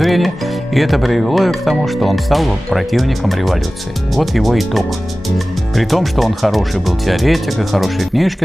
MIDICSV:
0, 0, Header, 1, 6, 480
1, 0, Start_track
1, 0, Key_signature, 3, "minor"
1, 0, Tempo, 645161
1, 305, Time_signature, 4, 2, 24, 8
1, 6014, End_track
2, 0, Start_track
2, 0, Title_t, "Marimba"
2, 0, Program_c, 0, 12
2, 306, Note_on_c, 0, 74, 90
2, 498, Note_off_c, 0, 74, 0
2, 665, Note_on_c, 0, 74, 70
2, 761, Note_off_c, 0, 74, 0
2, 1024, Note_on_c, 0, 74, 80
2, 1120, Note_off_c, 0, 74, 0
2, 1143, Note_on_c, 0, 73, 78
2, 1240, Note_off_c, 0, 73, 0
2, 1266, Note_on_c, 0, 71, 82
2, 1361, Note_off_c, 0, 71, 0
2, 1625, Note_on_c, 0, 74, 75
2, 1721, Note_off_c, 0, 74, 0
2, 1988, Note_on_c, 0, 71, 78
2, 2082, Note_off_c, 0, 71, 0
2, 6014, End_track
3, 0, Start_track
3, 0, Title_t, "Tonewheel organ"
3, 0, Program_c, 1, 16
3, 64, Note_on_c, 1, 54, 72
3, 66, Note_on_c, 1, 57, 68
3, 68, Note_on_c, 1, 62, 68
3, 69, Note_on_c, 1, 69, 79
3, 199, Note_off_c, 1, 54, 0
3, 200, Note_off_c, 1, 57, 0
3, 201, Note_off_c, 1, 62, 0
3, 202, Note_off_c, 1, 69, 0
3, 304, Note_on_c, 1, 54, 91
3, 305, Note_on_c, 1, 59, 84
3, 306, Note_on_c, 1, 62, 83
3, 308, Note_on_c, 1, 71, 102
3, 439, Note_off_c, 1, 54, 0
3, 440, Note_off_c, 1, 59, 0
3, 440, Note_off_c, 1, 62, 0
3, 441, Note_off_c, 1, 71, 0
3, 662, Note_on_c, 1, 54, 70
3, 664, Note_on_c, 1, 59, 69
3, 665, Note_on_c, 1, 62, 71
3, 667, Note_on_c, 1, 71, 80
3, 798, Note_off_c, 1, 54, 0
3, 799, Note_off_c, 1, 59, 0
3, 800, Note_off_c, 1, 62, 0
3, 801, Note_off_c, 1, 71, 0
3, 1024, Note_on_c, 1, 54, 79
3, 1025, Note_on_c, 1, 59, 73
3, 1026, Note_on_c, 1, 62, 68
3, 1027, Note_on_c, 1, 71, 85
3, 1159, Note_off_c, 1, 54, 0
3, 1160, Note_off_c, 1, 59, 0
3, 1160, Note_off_c, 1, 62, 0
3, 1161, Note_off_c, 1, 71, 0
3, 1264, Note_on_c, 1, 54, 90
3, 1266, Note_on_c, 1, 59, 83
3, 1266, Note_on_c, 1, 62, 81
3, 1268, Note_on_c, 1, 71, 94
3, 1596, Note_off_c, 1, 54, 0
3, 1597, Note_off_c, 1, 59, 0
3, 1597, Note_off_c, 1, 62, 0
3, 1598, Note_off_c, 1, 71, 0
3, 1624, Note_on_c, 1, 54, 68
3, 1626, Note_on_c, 1, 59, 64
3, 1628, Note_on_c, 1, 62, 65
3, 1628, Note_on_c, 1, 71, 78
3, 1760, Note_off_c, 1, 54, 0
3, 1760, Note_off_c, 1, 59, 0
3, 1761, Note_off_c, 1, 62, 0
3, 1761, Note_off_c, 1, 71, 0
3, 2226, Note_on_c, 1, 54, 92
3, 2226, Note_on_c, 1, 57, 82
3, 2227, Note_on_c, 1, 61, 84
3, 2229, Note_on_c, 1, 69, 97
3, 2360, Note_off_c, 1, 54, 0
3, 2360, Note_off_c, 1, 57, 0
3, 2361, Note_off_c, 1, 61, 0
3, 2362, Note_off_c, 1, 69, 0
3, 2584, Note_on_c, 1, 54, 72
3, 2585, Note_on_c, 1, 57, 68
3, 2588, Note_on_c, 1, 61, 70
3, 2588, Note_on_c, 1, 69, 77
3, 2719, Note_off_c, 1, 54, 0
3, 2720, Note_off_c, 1, 57, 0
3, 2721, Note_off_c, 1, 61, 0
3, 2722, Note_off_c, 1, 69, 0
3, 2945, Note_on_c, 1, 54, 78
3, 2947, Note_on_c, 1, 57, 73
3, 2948, Note_on_c, 1, 61, 70
3, 2950, Note_on_c, 1, 69, 88
3, 3080, Note_off_c, 1, 54, 0
3, 3081, Note_off_c, 1, 57, 0
3, 3081, Note_off_c, 1, 61, 0
3, 3082, Note_off_c, 1, 69, 0
3, 3183, Note_on_c, 1, 54, 85
3, 3185, Note_on_c, 1, 57, 84
3, 3187, Note_on_c, 1, 61, 77
3, 3189, Note_on_c, 1, 69, 98
3, 3515, Note_off_c, 1, 54, 0
3, 3516, Note_off_c, 1, 57, 0
3, 3517, Note_off_c, 1, 61, 0
3, 3518, Note_off_c, 1, 69, 0
3, 3544, Note_on_c, 1, 54, 72
3, 3545, Note_on_c, 1, 57, 67
3, 3547, Note_on_c, 1, 61, 65
3, 3549, Note_on_c, 1, 69, 79
3, 3679, Note_off_c, 1, 54, 0
3, 3680, Note_off_c, 1, 57, 0
3, 3681, Note_off_c, 1, 61, 0
3, 3682, Note_off_c, 1, 69, 0
3, 3904, Note_on_c, 1, 54, 74
3, 3905, Note_on_c, 1, 57, 67
3, 3907, Note_on_c, 1, 61, 69
3, 3908, Note_on_c, 1, 69, 82
3, 4039, Note_off_c, 1, 54, 0
3, 4040, Note_off_c, 1, 57, 0
3, 4041, Note_off_c, 1, 61, 0
3, 4041, Note_off_c, 1, 69, 0
3, 4144, Note_on_c, 1, 52, 91
3, 4146, Note_on_c, 1, 57, 83
3, 4148, Note_on_c, 1, 61, 86
3, 4149, Note_on_c, 1, 69, 101
3, 4279, Note_off_c, 1, 52, 0
3, 4280, Note_off_c, 1, 57, 0
3, 4281, Note_off_c, 1, 61, 0
3, 4282, Note_off_c, 1, 69, 0
3, 4505, Note_on_c, 1, 52, 78
3, 4505, Note_on_c, 1, 57, 66
3, 4508, Note_on_c, 1, 61, 69
3, 4508, Note_on_c, 1, 69, 84
3, 4640, Note_off_c, 1, 52, 0
3, 4640, Note_off_c, 1, 57, 0
3, 4641, Note_off_c, 1, 61, 0
3, 4642, Note_off_c, 1, 69, 0
3, 4863, Note_on_c, 1, 52, 81
3, 4865, Note_on_c, 1, 57, 72
3, 4866, Note_on_c, 1, 61, 70
3, 4868, Note_on_c, 1, 69, 89
3, 4999, Note_off_c, 1, 52, 0
3, 5000, Note_off_c, 1, 57, 0
3, 5000, Note_off_c, 1, 61, 0
3, 5001, Note_off_c, 1, 69, 0
3, 5104, Note_on_c, 1, 52, 91
3, 5106, Note_on_c, 1, 57, 83
3, 5107, Note_on_c, 1, 61, 83
3, 5109, Note_on_c, 1, 69, 99
3, 5436, Note_off_c, 1, 52, 0
3, 5437, Note_off_c, 1, 57, 0
3, 5438, Note_off_c, 1, 61, 0
3, 5438, Note_off_c, 1, 69, 0
3, 5463, Note_on_c, 1, 52, 71
3, 5464, Note_on_c, 1, 57, 65
3, 5466, Note_on_c, 1, 61, 67
3, 5467, Note_on_c, 1, 69, 78
3, 5599, Note_off_c, 1, 52, 0
3, 5599, Note_off_c, 1, 57, 0
3, 5601, Note_off_c, 1, 61, 0
3, 5601, Note_off_c, 1, 69, 0
3, 6014, End_track
4, 0, Start_track
4, 0, Title_t, "Nylon-string guitar"
4, 0, Program_c, 2, 24
4, 0, Note_on_c, 2, 50, 84
4, 0, Note_on_c, 2, 57, 63
4, 0, Note_on_c, 2, 62, 68
4, 64, Note_on_c, 2, 54, 62
4, 303, Note_off_c, 2, 50, 0
4, 306, Note_on_c, 2, 47, 85
4, 308, Note_off_c, 2, 62, 0
4, 311, Note_on_c, 2, 62, 69
4, 353, Note_off_c, 2, 57, 0
4, 545, Note_on_c, 2, 59, 59
4, 783, Note_off_c, 2, 54, 0
4, 786, Note_on_c, 2, 54, 63
4, 1015, Note_off_c, 2, 59, 0
4, 1024, Note_on_c, 2, 59, 59
4, 1260, Note_off_c, 2, 54, 0
4, 1263, Note_on_c, 2, 54, 69
4, 1495, Note_off_c, 2, 62, 0
4, 1503, Note_on_c, 2, 62, 69
4, 1792, Note_off_c, 2, 62, 0
4, 1793, Note_off_c, 2, 59, 0
4, 1794, Note_off_c, 2, 47, 0
4, 2164, Note_off_c, 2, 54, 0
4, 2225, Note_on_c, 2, 42, 84
4, 2229, Note_on_c, 2, 61, 73
4, 2465, Note_on_c, 2, 57, 61
4, 2706, Note_on_c, 2, 54, 61
4, 2944, Note_off_c, 2, 61, 0
4, 2947, Note_on_c, 2, 61, 66
4, 3185, Note_off_c, 2, 57, 0
4, 3188, Note_on_c, 2, 57, 66
4, 3424, Note_off_c, 2, 61, 0
4, 3427, Note_on_c, 2, 61, 67
4, 3665, Note_off_c, 2, 57, 0
4, 3668, Note_on_c, 2, 57, 66
4, 3901, Note_off_c, 2, 54, 0
4, 3909, Note_on_c, 2, 54, 65
4, 4145, Note_off_c, 2, 42, 0
4, 4149, Note_off_c, 2, 61, 0
4, 4152, Note_on_c, 2, 64, 69
4, 4195, Note_off_c, 2, 54, 0
4, 4383, Note_off_c, 2, 57, 0
4, 4386, Note_on_c, 2, 61, 60
4, 4857, Note_off_c, 2, 64, 0
4, 4866, Note_on_c, 2, 64, 71
4, 5096, Note_off_c, 2, 61, 0
4, 5105, Note_on_c, 2, 61, 67
4, 5343, Note_off_c, 2, 64, 0
4, 5346, Note_on_c, 2, 62, 69
4, 5465, Note_off_c, 2, 62, 0
4, 5465, Note_on_c, 2, 64, 56
4, 5577, Note_off_c, 2, 61, 0
4, 5586, Note_on_c, 2, 61, 64
4, 5825, Note_on_c, 2, 57, 68
4, 6014, Note_off_c, 2, 57, 0
4, 6014, Note_off_c, 2, 61, 0
4, 6014, Note_off_c, 2, 64, 0
4, 6014, End_track
5, 0, Start_track
5, 0, Title_t, "Bass clarinet"
5, 0, Program_c, 3, 71
5, 2226, Note_on_c, 3, 42, 111
5, 2521, Note_off_c, 3, 42, 0
5, 2584, Note_on_c, 3, 42, 101
5, 2683, Note_off_c, 3, 42, 0
5, 2947, Note_on_c, 3, 49, 89
5, 3187, Note_on_c, 3, 42, 91
5, 3198, Note_off_c, 3, 49, 0
5, 3481, Note_off_c, 3, 42, 0
5, 3544, Note_on_c, 3, 40, 82
5, 3839, Note_off_c, 3, 40, 0
5, 3905, Note_on_c, 3, 42, 86
5, 4102, Note_off_c, 3, 42, 0
5, 4147, Note_on_c, 3, 45, 106
5, 4441, Note_off_c, 3, 45, 0
5, 4506, Note_on_c, 3, 45, 90
5, 4604, Note_off_c, 3, 45, 0
5, 4867, Note_on_c, 3, 40, 85
5, 5063, Note_off_c, 3, 40, 0
5, 5107, Note_on_c, 3, 45, 98
5, 5401, Note_off_c, 3, 45, 0
5, 5467, Note_on_c, 3, 44, 87
5, 5826, Note_on_c, 3, 42, 97
5, 5837, Note_off_c, 3, 44, 0
5, 6014, Note_off_c, 3, 42, 0
5, 6014, End_track
6, 0, Start_track
6, 0, Title_t, "Drums"
6, 184, Note_on_c, 9, 37, 89
6, 259, Note_off_c, 9, 37, 0
6, 664, Note_on_c, 9, 36, 89
6, 738, Note_off_c, 9, 36, 0
6, 785, Note_on_c, 9, 37, 91
6, 859, Note_off_c, 9, 37, 0
6, 1024, Note_on_c, 9, 37, 92
6, 1099, Note_off_c, 9, 37, 0
6, 1144, Note_on_c, 9, 37, 93
6, 1219, Note_off_c, 9, 37, 0
6, 1624, Note_on_c, 9, 37, 87
6, 1626, Note_on_c, 9, 36, 92
6, 1698, Note_off_c, 9, 37, 0
6, 1700, Note_off_c, 9, 36, 0
6, 1745, Note_on_c, 9, 36, 104
6, 1746, Note_on_c, 9, 38, 86
6, 1820, Note_off_c, 9, 36, 0
6, 1820, Note_off_c, 9, 38, 0
6, 2225, Note_on_c, 9, 82, 63
6, 2226, Note_on_c, 9, 36, 104
6, 2299, Note_off_c, 9, 82, 0
6, 2300, Note_off_c, 9, 36, 0
6, 2347, Note_on_c, 9, 82, 47
6, 2421, Note_off_c, 9, 82, 0
6, 2465, Note_on_c, 9, 37, 92
6, 2465, Note_on_c, 9, 42, 69
6, 2465, Note_on_c, 9, 82, 51
6, 2539, Note_off_c, 9, 37, 0
6, 2539, Note_off_c, 9, 42, 0
6, 2539, Note_off_c, 9, 82, 0
6, 2585, Note_on_c, 9, 36, 94
6, 2586, Note_on_c, 9, 82, 79
6, 2659, Note_off_c, 9, 36, 0
6, 2660, Note_off_c, 9, 82, 0
6, 2703, Note_on_c, 9, 82, 82
6, 2777, Note_off_c, 9, 82, 0
6, 2825, Note_on_c, 9, 82, 55
6, 2900, Note_off_c, 9, 82, 0
6, 2946, Note_on_c, 9, 36, 91
6, 2948, Note_on_c, 9, 42, 78
6, 2948, Note_on_c, 9, 82, 57
6, 3020, Note_off_c, 9, 36, 0
6, 3022, Note_off_c, 9, 42, 0
6, 3022, Note_off_c, 9, 82, 0
6, 3066, Note_on_c, 9, 82, 72
6, 3140, Note_off_c, 9, 82, 0
6, 3185, Note_on_c, 9, 82, 84
6, 3187, Note_on_c, 9, 36, 97
6, 3259, Note_off_c, 9, 82, 0
6, 3261, Note_off_c, 9, 36, 0
6, 3306, Note_on_c, 9, 82, 52
6, 3381, Note_off_c, 9, 82, 0
6, 3426, Note_on_c, 9, 42, 87
6, 3426, Note_on_c, 9, 82, 59
6, 3501, Note_off_c, 9, 42, 0
6, 3501, Note_off_c, 9, 82, 0
6, 3545, Note_on_c, 9, 37, 88
6, 3546, Note_on_c, 9, 82, 72
6, 3619, Note_off_c, 9, 37, 0
6, 3620, Note_off_c, 9, 82, 0
6, 3665, Note_on_c, 9, 82, 70
6, 3739, Note_off_c, 9, 82, 0
6, 3786, Note_on_c, 9, 82, 50
6, 3861, Note_off_c, 9, 82, 0
6, 3906, Note_on_c, 9, 42, 77
6, 3906, Note_on_c, 9, 82, 53
6, 3980, Note_off_c, 9, 42, 0
6, 3980, Note_off_c, 9, 82, 0
6, 4025, Note_on_c, 9, 37, 92
6, 4026, Note_on_c, 9, 82, 74
6, 4100, Note_off_c, 9, 37, 0
6, 4100, Note_off_c, 9, 82, 0
6, 4146, Note_on_c, 9, 82, 62
6, 4147, Note_on_c, 9, 36, 103
6, 4220, Note_off_c, 9, 82, 0
6, 4221, Note_off_c, 9, 36, 0
6, 4268, Note_on_c, 9, 82, 47
6, 4342, Note_off_c, 9, 82, 0
6, 4387, Note_on_c, 9, 42, 71
6, 4387, Note_on_c, 9, 82, 50
6, 4462, Note_off_c, 9, 42, 0
6, 4462, Note_off_c, 9, 82, 0
6, 4506, Note_on_c, 9, 36, 95
6, 4510, Note_on_c, 9, 82, 80
6, 4581, Note_off_c, 9, 36, 0
6, 4584, Note_off_c, 9, 82, 0
6, 4625, Note_on_c, 9, 82, 83
6, 4628, Note_on_c, 9, 37, 94
6, 4700, Note_off_c, 9, 82, 0
6, 4702, Note_off_c, 9, 37, 0
6, 4749, Note_on_c, 9, 82, 56
6, 4823, Note_off_c, 9, 82, 0
6, 4867, Note_on_c, 9, 36, 93
6, 4868, Note_on_c, 9, 37, 92
6, 4869, Note_on_c, 9, 42, 79
6, 4869, Note_on_c, 9, 82, 55
6, 4941, Note_off_c, 9, 36, 0
6, 4943, Note_off_c, 9, 37, 0
6, 4944, Note_off_c, 9, 42, 0
6, 4944, Note_off_c, 9, 82, 0
6, 4988, Note_on_c, 9, 82, 70
6, 5063, Note_off_c, 9, 82, 0
6, 5106, Note_on_c, 9, 82, 84
6, 5107, Note_on_c, 9, 36, 95
6, 5181, Note_off_c, 9, 82, 0
6, 5182, Note_off_c, 9, 36, 0
6, 5229, Note_on_c, 9, 82, 51
6, 5303, Note_off_c, 9, 82, 0
6, 5346, Note_on_c, 9, 36, 84
6, 5349, Note_on_c, 9, 42, 83
6, 5349, Note_on_c, 9, 82, 62
6, 5421, Note_off_c, 9, 36, 0
6, 5423, Note_off_c, 9, 42, 0
6, 5423, Note_off_c, 9, 82, 0
6, 5466, Note_on_c, 9, 37, 86
6, 5467, Note_on_c, 9, 82, 72
6, 5540, Note_off_c, 9, 37, 0
6, 5541, Note_off_c, 9, 82, 0
6, 5586, Note_on_c, 9, 82, 76
6, 5660, Note_off_c, 9, 82, 0
6, 5708, Note_on_c, 9, 82, 50
6, 5783, Note_off_c, 9, 82, 0
6, 5827, Note_on_c, 9, 42, 76
6, 5827, Note_on_c, 9, 82, 54
6, 5902, Note_off_c, 9, 42, 0
6, 5902, Note_off_c, 9, 82, 0
6, 5948, Note_on_c, 9, 82, 73
6, 6014, Note_off_c, 9, 82, 0
6, 6014, End_track
0, 0, End_of_file